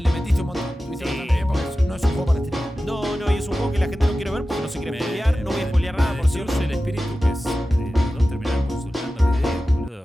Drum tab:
HH |x-x-x-x-x-x-x-x-|x-x-x-x-x-x-x-x-|x-x-x-x-x-x-x-x-|x-x-x-x-x-x-x-x-|
SD |o---o---o---o---|o---o---o---o---|o---o---o---o---|o---o---o---o---|
BD |o-o-------o---o-|o-o-------o---o-|o---------o---o-|o-o-------o---o-|

HH |x-x-x-x-x-x-x-x-|
SD |o---o---o--oo---|
BD |o-o-------o---o-|